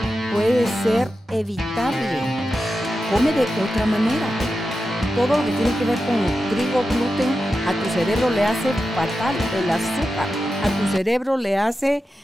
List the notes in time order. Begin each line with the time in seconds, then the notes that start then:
0.02 A2 A3, kick, floor tom, tambourine
0.35 floor tom, tambourine
0.64 G2 G3, snare, floor tom, tambourine
0.97 floor tom, tambourine
1.14 tambourine
1.29 floor tom, tambourine
1.45 tambourine
1.58 E3 E4, kick, floor tom
1.77 tambourine
1.90 C3 C4, snare, tambourine
2.22 mid tom, tambourine
2.38 floor tom, tambourine
2.51 A2 E3 A3, kick, crash
2.83 A2 E3, ride
2.87 A3
2.98 A3
3.02 E3, tambourine
3.13 A2 E3, kick, snare, ride, tambourine
3.18 A3
3.44 A2 E3, ride
3.48 A3, tambourine
3.61 A3, tambourine
3.65 E3
3.78 kick, ride, tambourine
4.08 A2 E3 A3, ride, tambourine
4.24 A3
4.28 E3
4.39 A2 E3, kick, snare, ride, tambourine
4.44 A3
4.58 tambourine
4.70 A2 E3, ride, tambourine
4.74 A3
4.85 A3
4.90 E3
5.01 G2 D3, kick, ride
5.05 G3
5.32 G2 D3, ride
5.37 G3
5.48 D3 G3, tambourine
5.62 G2 D3, kick, snare, ride, tambourine
5.67 G3
5.95 G2 D3 G3, ride, tambourine
6.10 D3 G3
6.14 tambourine
6.28 kick, ride, tambourine
6.57 G2 D3, ride, tambourine
6.61 G3
6.72 G3
6.77 D3
6.88 G2 D3 G3, kick, snare, ride
6.92 tambourine
7.07 tambourine
7.19 G2 D3, ride
7.23 G3, tambourine
7.35 G3
7.39 D3
7.51 A2 E3, kick, ride
7.55 A3
7.81 A2 E3, ride
7.86 A3
7.97 A3, tambourine
8.01 E3
8.13 A2 E3 A3, kick, snare, ride, tambourine
8.44 A2 E3, ride
8.48 A3, tambourine
8.60 A3, tambourine
8.65 E3
8.78 kick, ride, tambourine
9.06 A2 E3, ride
9.11 A3, tambourine
9.22 A3
9.26 E3
9.37 A2 E3, kick, snare, ride
9.41 A3, tambourine
9.68 A2 E3, ride
9.72 A3, tambourine
9.84 A3
9.88 E3
10.00 G2 D3, kick, ride
10.04 G3
10.20 tambourine
10.30 G2 D3, ride
10.35 G3
10.47 G3
10.51 D3, tambourine
10.62 G2 D3, kick, snare, ride
10.67 G3, tambourine
10.93 G2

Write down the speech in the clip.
puede ser evitable come de otra manera. Todo lo que tiene que ver con trigo, gluten, a tu cerebro le hace fatal. El azúcar a tu cerebro le hace